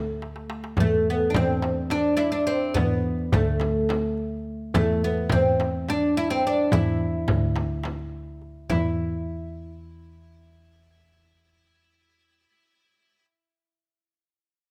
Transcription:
Already playing: double bass D2, oud A3
0.07 darbuka ka
0.22 darbuka tek
0.36 darbuka ka
0.50 darbuka tek
0.64 darbuka ka
0.77 double bass E2, oud A3, frame drum, darbuka dum
1.10 oud B3
1.21 darbuka ka
1.30 oud D4
1.34 double bass E2, oud C4, frame drum, darbuka dum
1.62 darbuka tek, frame drum
1.90 oud D4, darbuka tek, frame drum
2.17 oud D4 E4, darbuka ka
2.32 oud D4
2.47 oud C4
2.74 double bass E2, oud B3, darbuka dum, frame drum
3.19 darbuka ka
3.33 double bass D2, oud A3, darbuka dum, frame drum
3.60 darbuka tek, frame drum
3.89 darbuka tek, frame drum
4.17 darbuka ka
4.74 double bass E2, oud A3, frame drum, darbuka dum
5.04 oud B3
5.17 darbuka ka
5.30 double bass E2, oud C4, frame drum, darbuka dum
5.60 darbuka tek, frame drum
5.89 oud D4, darbuka tek, frame drum
6.17 oud E4
6.30 oud C4
6.47 oud D4
6.72 double bass E2, oud E4, frame drum, darbuka dum
7.01 darbuka ka
7.28 double bass D2, frame drum, darbuka dum
7.56 darbuka tek, frame drum
7.84 darbuka tek, frame drum
7.99 darbuka ka
8.41 darbuka ka
8.70 double bass E2, oud E4, darbuka dum, frame drum

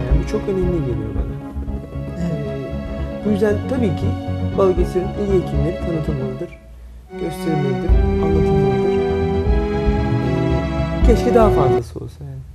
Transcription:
Already playing: viola section C#4
0.09 double bass section C#2, viola section C#3, cello section C#3, violin section C#4 C#5, french horn section E4, taiko
0.22 double bass section C#2, viola section G#3
0.35 double bass section C#2, viola section E3
0.49 double bass section C#2, viola section G#3
0.62 double bass section C#2, trombone section C#3 G#3, viola section C#3, taiko
0.76 double bass section C#2, viola section G#3
0.88 double bass section C#2, viola section E3
1.02 double bass section C#2, viola section G#3
1.14 double bass section C#2, viola section C#3, taiko
1.28 double bass section C#2, viola section G#3
1.39 trombone section C#3 G#3
1.54 double bass section C#2, viola section G#3
1.66 cello section C#2, double bass section C#2, french horn section E3 C#4, viola section G#4, violin section C#5 E5, taiko
1.94 cello section C#2, double bass section C#2, viola section C#4
2.06 cello section C#2, viola section G#4
2.19 cello section C#2, double bass section C#2, viola section E4
2.32 cello section C#2, viola section C#4
2.45 double bass section C#2, cello section C#2, viola section G#4
2.71 double bass section C#2, cello section C#2, viola section C#4
2.84 cello section C#2, viola section G#4, taiko
2.98 cello section C#2, double bass section C#2, viola section E4
3.11 cello section C#2, viola section C#4
3.23 double bass section F#1, cello section F#2, french horn section A#3, viola section A#4, violin section F#5
3.48 double bass section F#1, cello section F#2, viola section C#4
3.62 cello section F#2, viola section A#4
3.75 double bass section F#1, cello section F#2, viola section F#4
3.89 cello section F#2, viola section C#4
4.00 double bass section F#1, cello section F#2, viola section A#4
4.27 double bass section F#1, cello section F#2, viola section C#4
4.38 cello section F#2, viola section A#4
4.52 double bass section F#1, cello section F#2, viola section F#4
4.64 cello section F#2, viola section C#4
4.76 double bass section C#2, cello section C#2, french horn section G#3 E4, viola section G#4, violin section C#5, taiko
5.02 double bass section C#2, cello section C#2, viola section C#4
5.16 cello section C#2, viola section G#4
5.29 double bass section C#2, cello section C#2, viola section E4
5.41 cello section C#2, viola section C#4
5.54 double bass section C#2, cello section C#2, viola section G#4, violin section E5
5.79 double bass section C#2, cello section C#2, viola section C#4
5.92 cello section C#2, viola section G#4
6.05 double bass section C#2, cello section C#2, viola section E4
6.19 cello section C#2, viola section C#4
7.11 cello section F#3, french horn section F#4, violin section F#5
7.89 double bass section E2, timpani E2, trombone section E3 B3, cello section G3, french horn section G4, violin section E5 G5, taiko, impact
8.18 double bass section E2, violin section E5
8.29 double bass section E2, violin section E5, taiko
8.42 double bass section E2, violin section E5, taiko mid
8.55 double bass section E2, violin section E5, taiko mid
8.69 double bass section E2, viola section B3, violin section E5
8.95 double bass section E2, violin section E5
9.07 double bass section E2, violin section E5
9.19 double bass section E2, violin section E5
9.33 double bass section E2, violin section E5
9.45 double bass section C#2, cello section G#3, trombone section C#4, viola section E4, french horn section G#4, violin section E5 G#5, taiko
9.73 double bass section C#2, violin section E5
9.84 double bass section C#2, violin section E5, taiko
9.98 double bass section C#2, violin section E5, taiko mid
10.11 double bass section C#2, violin section E5, taiko mid
10.24 double bass section C#2, cello section E3, french horn section E4, violin section E5
10.50 double bass section C#2, violin section E5
10.63 double bass section C#2, violin section E5
10.76 double bass section C#2, violin section E5
10.89 double bass section C#2, violin section E5
11.01 double bass section A1, trombone section E3 C4, cello section F#3, viola section D4, french horn section F#4, violin section E5 F#5, taiko
11.28 double bass section A1, viola section C4, violin section E5
11.41 double bass section A1, violin section E5, taiko
11.54 double bass section A1, viola section B3, violin section E5, taiko mid
11.67 double bass section A1, violin section E5, taiko mid

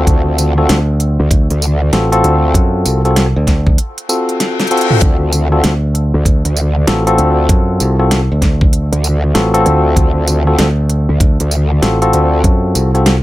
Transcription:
Already playing: tine electric piano C4 F4 F#4 A4
0.07 wobble bass D2, kick, closed hi-hat
0.38 closed hi-hat, tambourine
0.58 tine electric piano C4 F4 F#4 A4, cross-stick
0.69 fingered electric bass D2, snare, closed hi-hat
1.00 closed hi-hat
1.19 wobble bass D2
1.31 fingered electric bass D2, kick, closed hi-hat
1.50 wobble bass D2, closed hi-hat
1.62 tambourine
1.93 fingered electric bass A1, tine electric piano C4 F4 F#4 A4, snare, closed hi-hat
2.12 tine electric piano C4 F4 F#4 A4, closed hi-hat
2.24 wobble bass D2, closed hi-hat
2.54 fingered electric bass F#2, kick, closed hi-hat
2.86 fingered electric bass C2, closed hi-hat, tambourine
3.05 tine electric piano C4 F4 F#4 A4, cross-stick, closed hi-hat
3.11 cross-stick
3.16 cross-stick, snare, closed hi-hat
3.26 cross-stick
3.36 fingered electric bass D2
3.47 kick, snare, closed hi-hat
3.67 kick
3.78 closed hi-hat, reverse cymbal
3.98 closed hi-hat
4.09 tine electric piano C4 F4 F#4 A4, tambourine
4.29 closed hi-hat
4.40 snare, closed hi-hat
4.60 snare, closed hi-hat
4.67 tine electric piano F#4 A4, closed hi-hat
4.71 tine electric piano C4 F4, closed hi-hat
4.77 closed hi-hat
4.81 closed hi-hat
4.90 mid tom
5.02 wobble bass D2, kick, closed hi-hat
5.33 closed hi-hat, tambourine
5.52 tine electric piano C4 F4 F#4 A4, cross-stick
5.64 fingered electric bass D2, snare, closed hi-hat
5.95 closed hi-hat
6.14 wobble bass D2
6.25 fingered electric bass D2, kick, closed hi-hat
6.45 wobble bass D2, closed hi-hat
6.57 tambourine
6.87 fingered electric bass A1, tine electric piano C4 F4 F#4 A4, snare, closed hi-hat
7.07 tine electric piano C4 F4 F#4 A4, closed hi-hat
7.18 wobble bass D2, closed hi-hat
7.49 fingered electric bass F#2, kick, closed hi-hat
7.80 fingered electric bass C2, closed hi-hat, tambourine
7.99 tine electric piano C4 F4 F#4 A4, cross-stick
8.11 snare, closed hi-hat
8.32 fingered electric bass D2
8.42 kick, snare, closed hi-hat
8.61 kick
8.73 closed hi-hat
8.92 wobble bass D2, closed hi-hat
9.04 tambourine
9.34 fingered electric bass A1, tine electric piano C4 F4 F#4 A4, snare, closed hi-hat
9.54 tine electric piano C4 F4 F#4 A4, closed hi-hat
9.66 wobble bass D2, cross-stick, closed hi-hat
9.96 wobble bass D2, kick, closed hi-hat
10.27 closed hi-hat, tambourine
10.47 tine electric piano C4 F4 F#4 A4, cross-stick
10.59 fingered electric bass D2, snare, closed hi-hat
10.89 closed hi-hat
11.09 wobble bass D2
11.20 fingered electric bass D2, kick, closed hi-hat
11.40 wobble bass D2, closed hi-hat
11.51 tambourine
11.82 fingered electric bass A1, tine electric piano C4 F4 F#4 A4, snare, closed hi-hat
12.02 tine electric piano C4 F4 F#4 A4, closed hi-hat
12.13 wobble bass D2, closed hi-hat
12.44 fingered electric bass F#2, kick, closed hi-hat
12.75 fingered electric bass C2, closed hi-hat, tambourine
12.94 tine electric piano C4 F4 F#4 A4, cross-stick, closed hi-hat
13.06 snare, closed hi-hat

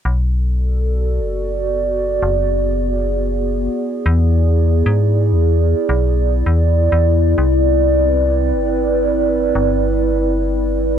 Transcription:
0.05 fm bass B1, ambient pad B3 F#4 A4 D5
1.20 fm bass F#1
1.89 ambient pad G#4
2.23 fm bass F#1
3.71 ambient pad E4 D5
4.06 fm bass E2
4.86 fm bass G#2
5.32 fm bass E2
5.89 fm bass B1
6.46 fm bass E2
6.92 fm bass E2
7.38 fm bass C2, ambient pad C4 B4
8.52 fm bass G1
9.55 fm bass G1

